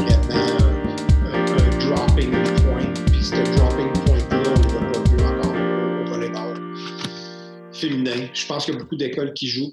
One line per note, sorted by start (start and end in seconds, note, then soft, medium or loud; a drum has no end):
0.00 0.31 D#3 medium
0.00 0.32 A#3 medium
0.00 0.32 D4 medium
0.00 0.32 G4 medium
0.10 kick loud
0.10 closed hi-hat medium
0.23 closed hi-hat soft
0.34 1.30 D#3 medium
0.34 1.31 A#3 medium
0.34 1.31 D4 medium
0.34 1.31 G4 loud
0.34 high conga medium
0.48 closed hi-hat soft
0.59 kick loud
0.59 closed hi-hat medium
0.84 high conga medium
0.98 closed hi-hat soft
1.09 kick loud
1.09 closed hi-hat medium
1.22 high conga medium
1.34 1.56 F3 medium
1.34 1.56 A#3 medium
1.34 1.56 D4 medium
1.34 1.56 G4 loud
1.47 closed hi-hat soft
1.58 2.30 F3 medium
1.58 2.30 A#3 medium
1.58 2.31 G4 medium
1.58 kick loud
1.58 closed hi-hat medium
1.72 closed hi-hat soft
1.96 closed hi-hat soft
1.96 low conga medium
2.08 kick loud
2.08 closed hi-hat medium
2.21 closed hi-hat soft
2.32 3.29 F3 medium
2.32 3.29 A#3 medium
2.32 3.29 D4 medium
2.32 3.30 G4 loud
2.32 high conga medium
2.46 closed hi-hat soft
2.58 kick loud
2.58 closed hi-hat medium
2.83 high conga medium
2.96 closed hi-hat soft
3.07 kick loud
3.07 closed hi-hat medium
3.21 high conga medium
3.32 3.54 F3 medium
3.32 3.54 A#3 medium
3.32 3.54 D4 medium
3.32 3.54 G4 loud
3.45 closed hi-hat soft
3.56 4.28 D#3 medium
3.56 4.28 A#3 medium
3.56 4.29 C4 medium
3.56 4.29 G4 medium
3.56 kick loud
3.56 closed hi-hat medium
3.70 closed hi-hat soft
3.94 closed hi-hat soft
3.94 low conga medium
4.06 kick loud
4.06 closed hi-hat medium
4.20 closed hi-hat soft
4.31 4.78 D#3 medium
4.31 4.78 A#3 medium
4.31 4.79 C4 medium
4.31 4.79 G4 loud
4.31 high conga medium
4.45 closed hi-hat soft
4.56 kick loud
4.56 closed hi-hat medium
4.69 closed hi-hat soft
4.80 5.15 D#3 medium
4.80 5.15 A#3 medium
4.80 5.16 C4 medium
4.80 5.16 G4 medium
4.80 high conga medium
4.94 closed hi-hat soft
5.05 kick loud
5.05 closed hi-hat medium
5.18 5.52 D#3 medium
5.18 5.52 A#3 medium
5.18 5.52 C4 medium
5.18 5.53 G4 medium
5.18 kick medium
5.18 closed hi-hat soft
5.18 high conga medium
5.43 closed hi-hat soft
5.43 low conga medium
5.54 8.79 F3 medium
5.54 8.80 A#3 medium
5.54 8.81 D4 medium
5.54 8.82 G4 medium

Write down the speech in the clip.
vraiment un, dropping point. Puis ce dropping point-là, on ne l'a pas vu encore au, volleyball féminin. Je pense qu'il y a beaucoup d'écoles qui jouent,